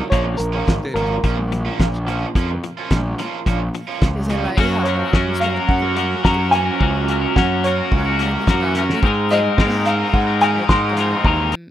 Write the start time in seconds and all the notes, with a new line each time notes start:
0.10 A#1 A#2 F3 A#3 C#4 F4 C#5, kick, closed hi-hat
0.25 muted overdriven electric guitar stroke
0.37 A#1 A#2 F3 A#4, closed hi-hat
0.52 F3 A#3 C#4 F4
0.68 G#1 A#2 F3, kick, snare, closed hi-hat
0.94 G#1 A#2 F3 A#3 C#4 F4 A#4, closed hi-hat
1.24 A#1 A#2 F3 A#3 C#4 F4, kick, closed hi-hat
1.38 muted overdriven electric guitar stroke
1.52 A#2 F3, closed hi-hat
1.65 F3 A#3 C#4 F4
1.80 A#1 A#2 F3, kick, snare, closed hi-hat
2.07 A#2 F3 A#3 C#4 F4, closed hi-hat
2.35 F2 A#2 F3 A#3 C#4 F4, kick, closed hi-hat
2.50 muted overdriven electric guitar stroke
2.64 A#2 F3, closed hi-hat
2.77 F3 A#3 C#4 F4
2.91 A#1 A#2 F3, kick, snare, closed hi-hat
3.19 A#2 F3 A#3 C#4 F4, closed hi-hat
3.46 A#1 A#2 F3 A#3 C#4 F4, kick, closed hi-hat
3.60 muted overdriven electric guitar stroke
3.75 A#2 F3, closed hi-hat
3.87 F3 A#3 C#4 F4
4.02 C#2 A#2 F3, kick, snare, closed hi-hat
4.29 A#2 F3 A#3 C#4 F4, closed hi-hat
4.57 F#2 F#3 A#3 C#4 F#4 A#4, kick, crash
4.83 F#3 A#3 C#4 C#5, closed hi-hat
4.88 F#4 A#4
4.99 C#4 F#4 A#4
5.13 F#2 F#3 A#3 C#4 F#4 A#4, kick, snare
5.40 A#3 C#4 F#4 A#4 F5, closed hi-hat
5.54 C#4 F#4 A#4
5.68 F#2 F#4 F#5, kick
5.82 C#4 F#4 A#4
5.96 A#3 C#4 F#4 A#4, closed hi-hat
6.23 F#2 F#3 A#3 C#4 F#4 A#4 A#5, kick, snare
6.51 A#3 C#4 F#4 A#4 G#5, closed hi-hat
6.65 C#4 F#4 A#4
6.79 C#2 F#3 A#3 C#4 F#4 A#4, kick
7.08 F#3 A#3 C#4 F#4 A#4, closed hi-hat
7.21 C#4 F#4 A#4
7.35 F#2 F#3 A#3 C#4 F#4 A#4 F#5, kick, snare
7.64 A#3 C#4 F#4 A#4 C#5, closed hi-hat
7.78 C#4 F#4 A#4
7.92 C#2 F#4, kick
8.06 C#4 F#4 A#4
8.19 A#3 C#4 F#4 A#4, closed hi-hat
8.47 F#2 F#3 A#3 C#4 F#4 A#4, kick, snare
8.75 A#3 C#4 F#4 A#4, snare, closed hi-hat
8.89 C#4 F#4 A#4, snare
9.02 G#2 G#3 C4 D#4 A#4, kick
9.30 G#3 C4 D#4 A#4 D#5, closed hi-hat
9.44 C4 D#4 A#4
9.58 G#2 G#3 C4 D#4 A#4, kick, snare
9.85 G#3 C4 D#4 A#4 F5, closed hi-hat
10.00 C4 D#4 A#4
10.14 G#2 D#4 F#5, kick
10.27 C4 D#4 A#4
10.41 G#3 C4 D#4 A#4 G#5, closed hi-hat
10.68 G#2 G#3 C4 D#4 A#4 C6, kick, snare
10.97 G#3 C4 D#4 A#4, snare, closed hi-hat
11.11 C4 D#4 A#4
11.16 C6
11.24 D#2 G#3 C4 D#4 A#4 A#5, kick
11.52 G#3, closed hi-hat